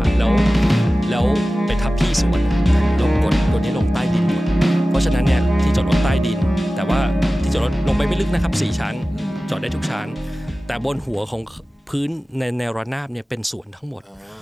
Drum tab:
HH |o---ooooo---o---o---o---o-x-o---|o---o---o---o---o---o---o---o-x-|o---o---o---o---o---o---o-x-o---|o---o---o---o---o---o---o---o-x-|
SD |----ooooo---------------o-----o-|--o-----o---------o---o-o-------|--------o---------------o-----o-|--o-----o---------o---o-o-------|
BD |o---------o---o-----------------|o-----o---o---o-----------------|o-----o---o---o-----------------|o-----o---o---o-----------------|

HH |o---o---o---o---o---o-o-o-o-ooo-|
SD |--------o-----------o-o-o-o-ooo-|
BD |o-----o---o---o-----------------|